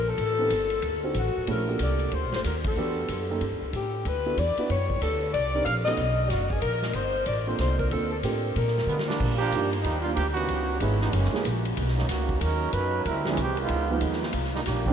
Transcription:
Already playing: upright bass A#1
0.09 saxophone section A4
0.18 upright bass A1, kick, ride
0.39 grand piano B3 C4 D#4 G4 A4
0.50 upright bass G1, kick, hi-hat pedal, ride
0.70 ride
0.82 upright bass D2, kick, ride
1.04 grand piano C4 D4 D#4 F#4 C5
1.14 upright bass A1, saxophone section F#4, kick, hi-hat pedal, ride
1.26 upright bass F#1
1.37 upright bass D1
1.47 upright bass A#1, grand piano A3 C#4 E4 F#4 G#4, saxophone section A#4, kick, ride
1.68 grand piano A#3 D4 F4 G4 A4
1.79 upright bass C2, saxophone section D5, kick, hi-hat pedal, ride
1.99 ride
2.12 upright bass D2, saxophone section C5, kick, ride
2.24 upright bass A#1
2.32 upright bass G1, saxophone section C5, snare
2.44 upright bass D#2, saxophone section A#4, kick, hi-hat pedal, ride
2.64 saxophone section A4, kick, ride
2.76 upright bass E2, grand piano B3 D4 F#4 G4 A4
3.08 upright bass F#2, kick, hi-hat pedal, ride
3.30 grand piano A#3 C#4 D#4 G4 A4
3.41 upright bass G2, kick, ride
3.51 upright bass D#2
3.62 upright bass C#2
3.73 upright bass A2, saxophone section G4, kick, hi-hat pedal, ride
4.05 upright bass D2, saxophone section B4, kick, ride
4.26 grand piano B3 D4 E4 F#4 A4
4.37 upright bass E2, saxophone section D5, kick, hi-hat pedal, ride
4.57 grand piano B3 D4 E4 F#4 B4, muted upright bass stroke, ride
4.70 upright bass F#2, saxophone section C#5, kick, ride
4.90 kick
5.01 upright bass D2, saxophone section A4, kick, hi-hat pedal, ride
5.34 upright bass C2, saxophone section D5, kick, ride
5.55 grand piano C4 D4 D#4 G4 A#4
5.65 upright bass A#1, saxophone section F5, kick, hi-hat pedal, ride
5.85 grand piano B3 C#4 D#4 F#4 A4, saxophone section D#5, snare
5.97 upright bass B1, kick, ride
6.30 upright bass F#1, saxophone section F#4, kick, snare, hi-hat pedal, ride
6.50 saxophone section G#4, kick
6.62 upright bass A#1, saxophone section A#4, kick, ride
6.82 snare
6.93 upright bass G1, saxophone section C5, kick, hi-hat pedal, ride
7.26 upright bass A1, saxophone section D5, kick, ride
7.47 grand piano A#3 C4 D4 F4 A4, saxophone section C5
7.59 upright bass C2, saxophone section C5, kick, snare, hi-hat pedal, ride
7.79 saxophone section A#4, kick
7.91 upright bass D2, grand piano A#3 C4 D4 F4 A4, saxophone section A4, kick, ride
8.12 saxophone section A4
8.23 upright bass A2, grand piano C4 D4 F4 A4 A#4, saxophone section G4, kick, hi-hat pedal, ride
8.56 upright bass A#2, saxophone section A#4, kick, ride
8.67 snare
8.78 snare
8.87 upright bass D3, trombone section D3 F3 G#3 B3, hi-hat pedal
8.99 snare
9.07 trombone section F3 G3 A#3 D4, snare
9.20 upright bass A#2, kick, crash
9.38 trombone section F3 A#3 D4 G4
9.52 upright bass G2, grand piano G3 A#3 D4 D#4 F4, kick, hi-hat pedal, ride
9.73 ride
9.81 upright bass D#2, trombone section F3 G3 A#3 D#4, kick, ride
10.02 trombone section G3 A#3 D4 F4, grand piano G3 A#3 D4 D#4
10.06 grand piano F4
10.13 upright bass D2, trombone section F3 A#3 D4 G4, kick, hi-hat pedal, ride
10.33 trombone section E3 B3 C#4 F#4, ride
10.48 upright bass C#2, kick, ride
10.80 upright bass G#1, trombone section G#3 B3 C#4 E4, grand piano G#3 B3 C#4 D#4 E4, kick, hi-hat pedal, ride
11.01 trombone section E3 G#3 B3 D#4, snare
11.13 upright bass F#1, trombone section E3 G#3 A#3 C#4, kick, ride
11.24 snare
11.33 grand piano G#3 A#3 C#4 E4 G#4, muted upright bass stroke, snare
11.44 upright bass A#1, kick, hi-hat pedal, ride
11.65 ride
11.77 upright bass B1, kick, ride
11.88 snare
11.97 trombone section F#3 A#3 C#4 D#4, snare
12.08 upright bass C#2, trombone section D#3 A#3 C#4 F#4, kick, snare, hi-hat pedal, ride
12.29 kick
12.40 upright bass D#2, trombone section F#3 C#4 D#4 A#4, kick, ride
12.72 upright bass F#2, trombone section F#3 C#4 D#4 B4, kick, hi-hat pedal, ride
13.05 upright bass D2, trombone section G3 C4 E4 A#4, kick, ride
13.25 grand piano F3 G#3 C4 D4 E4, trombone section F3 C4 D4 G#4, snare
13.37 upright bass C2, trombone section E3 G#3 C4 G4, kick, hi-hat pedal, ride
13.57 trombone section G#3 B3 D#4 F4, ride
13.68 upright bass C#2, kick, ride
13.90 grand piano F3 G#3 A#3 B3 D#4
14.01 upright bass D#2, kick, hi-hat pedal, ride
14.12 snare
14.23 snare
14.33 upright bass C2, kick, ride
14.44 snare
14.54 trombone section D3 G3 A#3 D#4, snare
14.65 upright bass A#1, trombone section D#3 A#3 D4 G4, kick, snare, hi-hat pedal, ride
14.86 grand piano D#3 G3 A#3 C4 D4, kick

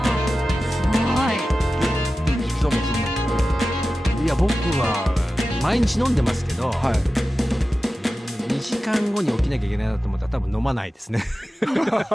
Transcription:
Already playing: fingered electric bass C2, brass ensemble D#4 F4 A4 C5, analog synth pad A4 D#5 F5 C6
0.05 distorted electric guitar F3, snare, clap, closed hi-hat, ride
0.17 distorted electric guitar A3
0.27 snare, open hi-hat, ride
0.39 closed hi-hat
0.49 fingered electric bass F1, distorted electric guitar F3, kick, closed hi-hat, ride
0.61 snare, closed hi-hat
0.72 open hi-hat, ride
0.84 kick, closed hi-hat
0.94 distorted electric guitar A3, snare, clap, closed hi-hat, ride
1.06 distorted electric guitar A3, snare
1.16 fingered electric bass F2, distorted electric guitar F3, open hi-hat, ride
1.28 distorted electric guitar C4, brass ensemble D#4 F4 A4 C5, snare, closed hi-hat
1.38 distorted electric guitar D#4, closed hi-hat, ride
1.50 kick, closed hi-hat
1.60 fingered electric bass F1, kick, open hi-hat, ride
1.73 closed hi-hat, ride
1.83 fingered electric bass C2, distorted electric guitar A3, snare, clap, open hi-hat, ride
1.94 distorted electric guitar F4, snare, closed hi-hat
2.05 open hi-hat, ride
2.17 fingered electric bass D#2, closed hi-hat
2.27 fingered electric bass A#1, distorted electric guitar A#3, analog synth pad C#4 A#4 G#5 C6, kick, closed hi-hat, ride
2.39 snare, closed hi-hat
2.50 open hi-hat, ride
2.61 kick, closed hi-hat
2.72 distorted electric guitar C#4, snare, clap, closed hi-hat, ride
2.84 distorted electric guitar C#4
2.94 fingered electric bass F1, distorted electric guitar A#3, open hi-hat, ride
3.06 brass ensemble C#4 G#4 A#4 C5, distorted electric guitar F4, closed hi-hat, ride
3.16 fingered electric bass A#1, distorted electric guitar G#4, closed hi-hat, ride
3.28 snare, closed hi-hat
3.39 kick, open hi-hat, ride
3.50 fingered electric bass F1, kick, closed hi-hat
3.61 distorted electric guitar A#3, snare, clap, closed hi-hat, ride
3.73 distorted electric guitar C#4
3.83 snare, open hi-hat, ride
3.95 closed hi-hat
4.05 fingered electric bass A#1, distorted electric guitar A#3, kick, closed hi-hat, ride
4.17 snare, closed hi-hat
4.28 open hi-hat, ride
4.39 kick, closed hi-hat
4.49 distorted electric guitar C#4, snare, clap, closed hi-hat, ride
4.62 distorted electric guitar C#4, snare
4.72 fingered electric bass F1, distorted electric guitar A#3, open hi-hat, ride
4.83 distorted electric guitar F4, snare, closed hi-hat
4.94 distorted electric guitar G#4, closed hi-hat, ride
5.06 kick, closed hi-hat
5.16 fingered electric bass A#1, kick, open hi-hat, ride
5.28 closed hi-hat, ride
5.39 distorted electric guitar A#3, snare, clap, open hi-hat, ride
5.50 fingered electric bass A#1, distorted electric guitar C#4, snare
5.61 open hi-hat, ride
5.73 snare, closed hi-hat, ride
5.83 fingered electric bass F1, kick, closed hi-hat, ride
5.95 snare, closed hi-hat
6.05 open hi-hat, ride
6.17 kick, closed hi-hat
6.27 snare, clap, closed hi-hat, ride
6.50 fingered electric bass F2, open hi-hat, ride
6.62 closed hi-hat, ride
6.72 fingered electric bass F1, closed hi-hat, ride
6.83 snare, closed hi-hat
6.94 kick, open hi-hat, ride
7.05 fingered electric bass C2, kick, closed hi-hat
7.17 snare, clap, closed hi-hat, ride
7.39 snare, open hi-hat, ride
7.50 snare, closed hi-hat, ride
7.61 kick, closed hi-hat, ride
7.72 kick, closed hi-hat
7.83 snare, open hi-hat, ride
7.95 closed hi-hat
8.05 snare, clap, closed hi-hat, ride
8.17 snare, closed hi-hat
8.28 open hi-hat, ride
8.39 snare, closed hi-hat
8.50 snare, closed hi-hat, ride
8.62 closed hi-hat
8.72 snare, open hi-hat, ride
8.84 closed hi-hat
8.94 snare, clap, open hi-hat, ride
9.06 closed hi-hat
9.16 open hi-hat, ride
9.28 snare, closed hi-hat, ride
9.39 fingered electric bass A#1, kick

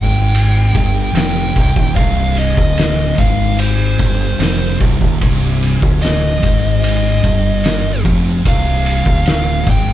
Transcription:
Already playing: fingered electric bass G#1, distorted electric guitar G#2, lead electric guitar G5
0.35 ride
0.74 fingered electric bass G1, distorted electric guitar G2, kick, ride
1.14 fingered electric bass F1, distorted electric guitar F2, lead electric guitar G5, snare, ride
1.54 fingered electric bass C1, distorted electric guitar C2, kick, ride
1.74 fingered electric bass D#1, distorted electric guitar D#2, kick
1.94 fingered electric bass C1, distorted electric guitar C2, lead electric guitar F5, kick, ride
2.37 lead electric guitar D#5, ride
2.55 fingered electric bass D1, distorted electric guitar D2, kick
2.78 snare, ride
3.17 fingered electric bass G#1, distorted electric guitar G#2, lead electric guitar F5, kick, ride
3.59 lead electric guitar C5, ride
3.98 fingered electric bass G1, distorted electric guitar G2, kick, ride
4.38 fingered electric bass F1, distorted electric guitar F2, snare, ride
4.79 fingered electric bass C1, distorted electric guitar C2, kick, ride
4.99 fingered electric bass D#1, distorted electric guitar D#2, kick
5.20 fingered electric bass C1, distorted electric guitar C2, kick, ride
5.62 ride
5.82 fingered electric bass D1, distorted electric guitar D2, kick
6.02 lead electric guitar D#5, snare, ride
6.42 fingered electric bass G#1, distorted electric guitar G#2, kick, ride
6.84 lead electric guitar D#5, ride
7.23 fingered electric bass G1, distorted electric guitar G2, kick, ride
7.64 snare, ride
8.05 fingered electric bass F1, distorted electric guitar F2, kick, ride
8.44 fingered electric bass C1, distorted electric guitar C2, kick, ride
8.48 lead electric guitar F5
8.86 ride
9.05 fingered electric bass D1, distorted electric guitar D2, kick
9.26 snare, ride
9.67 fingered electric bass G#1, distorted electric guitar G#2, lead electric guitar G5, kick, snare, ride

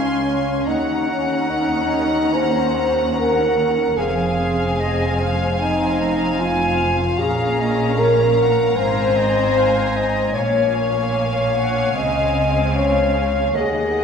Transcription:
Already playing: double bass section C#2, cello section C#2, viola section C#4, french horn section C#4, flute F5, violin section G#5 C6
0.28 flute F5
0.67 cello section D#2, double bass section D#2, viola section C#4, french horn section D#4, violin section F#5 A#5, flute F#5
1.08 french horn section C#4
1.50 french horn section D#4
2.35 french horn section C5
3.16 french horn section A#4, flute F#5
3.98 double bass section F1, cello section F2, viola section C4, french horn section G#4, flute F5, violin section F5 G#5
4.80 flute D#5
5.20 flute F5
5.59 french horn section D#4, flute G#5
6.01 flute A#5
6.39 french horn section F4, flute G#5
7.19 double bass section A#1, cello section A#2, viola section C#4, french horn section G#4, flute F5, violin section A#5
7.61 flute D#5
7.97 french horn section A#4, flute C#5
8.39 flute F#5
8.76 double bass section G#1, cello section G#2, viola section C4, french horn section C5, flute F5, violin section G#5
9.17 flute D#5
9.57 flute F5
9.96 flute D#5
10.34 double bass section A#1, cello section A#2, viola section A#3, french horn section C#5, flute C#5, violin section F5 G#5
11.15 flute F5
11.55 flute F#5
11.94 double bass section C#2, cello section C#3, viola section C4, french horn section D#5, flute G#5
12.74 french horn section C#5, flute F5
13.55 double bass section D#2, cello section D#3, viola section A#3, french horn section G#4, flute D#5, violin section D#5 F#5

